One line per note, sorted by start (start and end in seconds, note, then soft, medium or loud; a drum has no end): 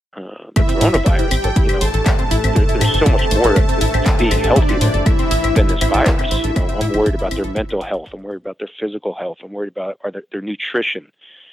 0.56 0.64 A1 loud
0.56 8.61 A2 medium
0.56 8.61 E3 medium
0.56 0.61 A3 loud
0.56 8.56 D4 medium
0.56 1.08 E4 loud
0.56 0.61 A4 medium
0.56 1.06 E5 loud
0.56 kick loud
0.56 closed hi-hat medium
0.56 claves medium
0.69 0.74 C4 medium
0.69 0.74 C5 medium
0.69 closed hi-hat soft
0.77 8.56 G4 medium
0.77 8.56 E5 medium
0.81 0.89 A2 medium
0.81 0.86 E4 loud
0.81 0.86 E5 medium
0.81 open hi-hat loud
0.94 1.01 G1 medium
0.94 0.99 C4 medium
0.94 0.99 C5 medium
0.94 closed hi-hat soft
0.94 claves medium
1.06 1.14 A1 loud
1.06 1.83 G4 loud
1.06 1.11 A4 medium
1.06 1.81 G5 loud
1.06 1.11 A5 medium
1.06 kick loud
1.06 closed hi-hat medium
1.10 8.56 C5 medium
1.19 1.24 E4 medium
1.19 1.24 E5 medium
1.19 closed hi-hat soft
1.31 1.39 A1 loud
1.31 1.36 C4 medium
1.31 1.36 C5 medium
1.31 open hi-hat loud
1.31 claves medium
1.44 1.52 A1 medium
1.44 1.52 A4 medium
1.44 1.52 A5 medium
1.44 closed hi-hat soft
1.56 1.64 A1 loud
1.56 1.61 E4 loud
1.56 1.61 E5 medium
1.56 kick loud
1.56 closed hi-hat medium
1.69 1.77 C4 medium
1.69 1.77 C5 medium
1.69 closed hi-hat medium
1.69 claves medium
1.81 1.89 A1 loud
1.81 4.58 A4 loud
1.81 1.86 C5 medium
1.81 4.56 A5 loud
1.81 1.86 C6 medium
1.81 open hi-hat loud
1.94 2.02 A1 medium
1.94 2.02 A4 medium
1.94 2.02 A5 medium
1.94 closed hi-hat soft
2.06 2.14 A1 loud
2.06 2.11 A3 loud
2.06 2.11 A4 medium
2.06 kick loud
2.06 clap loud
2.06 closed hi-hat medium
2.06 claves medium
2.19 2.24 C4 medium
2.19 2.24 C5 medium
2.19 closed hi-hat soft
2.31 2.39 A1 medium
2.31 2.36 E4 loud
2.31 2.36 E5 medium
2.31 open hi-hat loud
2.44 2.51 A1 medium
2.44 2.49 C4 medium
2.44 2.49 C5 medium
2.44 closed hi-hat medium
2.44 claves medium
2.56 2.64 A1 loud
2.56 2.61 A4 medium
2.56 2.61 A5 medium
2.56 kick loud
2.56 closed hi-hat medium
2.69 2.74 E4 medium
2.69 2.74 E5 medium
2.69 closed hi-hat soft
2.81 2.89 A2 medium
2.81 2.86 C4 medium
2.81 2.86 C5 medium
2.81 open hi-hat loud
2.81 claves medium
2.94 3.01 G1 medium
2.94 3.02 A4 medium
2.94 3.02 A5 medium
2.94 closed hi-hat soft
3.06 3.14 A1 loud
3.06 3.11 E4 loud
3.06 3.11 E5 medium
3.06 kick loud
3.06 closed hi-hat medium
3.19 3.27 C4 medium
3.19 3.27 C5 medium
3.19 closed hi-hat soft
3.19 claves medium
3.31 3.39 A1 medium
3.31 3.36 C5 medium
3.31 3.36 C6 medium
3.31 open hi-hat loud
3.44 3.52 A1 medium
3.44 3.52 A4 medium
3.44 3.52 A5 medium
3.44 closed hi-hat soft
3.56 3.64 A1 loud
3.56 3.61 A3 loud
3.56 3.61 A4 medium
3.56 kick loud
3.56 closed hi-hat medium
3.56 claves soft
3.69 3.74 C4 medium
3.69 3.74 C5 medium
3.69 closed hi-hat soft
3.81 3.89 A1 medium
3.81 3.86 E4 loud
3.81 3.86 E5 medium
3.81 open hi-hat loud
3.94 4.02 A1 medium
3.94 3.99 C4 medium
3.94 3.99 C5 medium
3.94 closed hi-hat soft
3.94 claves soft
4.06 4.14 A1 loud
4.06 4.11 A4 medium
4.06 4.11 A5 medium
4.06 kick loud
4.06 clap loud
4.06 closed hi-hat medium
4.19 4.24 E4 medium
4.19 4.24 E5 medium
4.19 closed hi-hat soft
4.31 4.39 A1 loud
4.31 4.36 C4 medium
4.31 4.36 C5 medium
4.31 open hi-hat loud
4.31 claves soft
4.44 4.51 A1 medium
4.44 4.52 A4 medium
4.44 4.52 A5 medium
4.44 closed hi-hat medium
4.56 4.64 A1 loud
4.56 5.02 D4 loud
4.56 4.61 E4 loud
4.56 5.02 D5 loud
4.56 4.61 E5 medium
4.56 kick loud
4.56 closed hi-hat medium
4.69 4.77 C4 medium
4.69 4.77 C5 medium
4.69 closed hi-hat soft
4.69 claves medium
4.81 4.89 A2 loud
4.81 4.86 C5 medium
4.81 4.86 C6 medium
4.81 open hi-hat loud
4.94 5.01 G1 medium
4.94 5.02 A4 medium
4.94 5.02 A5 medium
4.94 closed hi-hat soft
5.06 5.14 A1 loud
5.06 5.11 A3 loud
5.06 5.71 E4 loud
5.06 5.11 A4 medium
5.06 5.71 E5 loud
5.06 kick loud
5.06 closed hi-hat medium
5.06 claves medium
5.19 5.24 C4 medium
5.19 5.24 C5 medium
5.19 closed hi-hat soft
5.31 5.39 A1 medium
5.31 5.36 E4 loud
5.31 5.36 E5 medium
5.31 open hi-hat loud
5.44 5.51 A1 medium
5.44 5.49 C4 medium
5.44 5.49 C5 medium
5.44 closed hi-hat soft
5.44 claves soft
5.56 5.64 A1 loud
5.56 5.61 A4 medium
5.56 5.61 A5 medium
5.56 kick loud
5.56 closed hi-hat medium
5.69 5.74 E4 medium
5.69 5.74 E5 medium
5.69 closed hi-hat soft
5.81 5.89 A1 loud
5.81 5.86 C4 medium
5.81 8.46 E4 loud
5.81 5.86 C5 medium
5.81 8.46 E5 loud
5.81 open hi-hat loud
5.81 claves medium
5.94 6.01 A1 medium
5.94 6.02 A4 medium
5.94 6.02 A5 medium
5.94 closed hi-hat soft
6.06 6.14 A1 loud
6.06 6.11 E4 loud
6.06 6.11 E5 medium
6.06 kick loud
6.06 clap loud
6.06 closed hi-hat medium
6.19 6.27 C4 medium
6.19 6.27 C5 medium
6.19 closed hi-hat soft
6.19 claves soft
6.31 6.39 A1 loud
6.31 6.36 C5 medium
6.31 6.36 C6 medium
6.31 open hi-hat loud
6.44 6.51 A1 medium
6.44 6.52 A4 medium
6.44 6.52 A5 medium
6.44 closed hi-hat soft
6.56 6.64 A1 loud
6.56 6.61 A3 loud
6.56 6.61 A4 medium
6.56 kick loud
6.56 closed hi-hat medium
6.56 claves medium
6.69 6.74 C4 medium
6.69 6.74 C5 medium
6.69 closed hi-hat soft
6.81 6.89 A2 medium
6.81 6.86 E4 loud
6.81 6.86 E5 medium
6.81 open hi-hat loud
6.94 7.01 G1 medium
6.94 6.99 C4 medium
6.94 6.99 C5 medium
6.94 closed hi-hat soft
6.94 claves soft
7.06 7.14 A1 loud
7.06 7.11 A4 medium
7.06 7.11 A5 medium
7.06 kick loud
7.06 closed hi-hat medium
7.19 7.24 E4 medium
7.19 7.24 E5 medium
7.19 closed hi-hat soft
7.31 7.39 A1 medium
7.31 7.36 C4 medium
7.31 7.36 C5 medium
7.31 open hi-hat loud
7.31 claves medium
7.44 7.51 A1 medium
7.44 7.52 A4 medium
7.44 7.52 A5 medium
7.44 closed hi-hat soft
7.56 7.64 A1 loud
7.56 7.61 E4 loud
7.56 7.61 E5 medium
7.56 kick loud
7.56 closed hi-hat medium
7.69 7.77 C4 medium
7.69 7.77 C5 medium
7.69 closed hi-hat soft
7.69 claves medium
7.81 7.89 A1 medium
7.81 7.89 A4 medium
7.81 7.89 A5 medium
7.81 open hi-hat loud
7.94 8.01 A1 medium
7.94 7.99 A4 medium
7.94 7.99 A5 medium
7.94 closed hi-hat soft
8.06 8.14 A1 medium
8.06 8.11 A4 medium
8.06 8.11 A5 medium
8.06 kick loud
8.06 clap loud
8.06 closed hi-hat medium
8.06 claves medium
8.19 8.27 A3 loud
8.19 8.27 A4 medium
8.19 closed hi-hat soft
8.31 8.39 A2 loud
8.31 8.36 E3 medium
8.31 8.36 E4 medium
8.31 open hi-hat loud
8.44 8.51 A1 medium
8.44 8.47 A3 medium
8.44 8.47 A4 medium
8.44 closed hi-hat soft
8.44 claves medium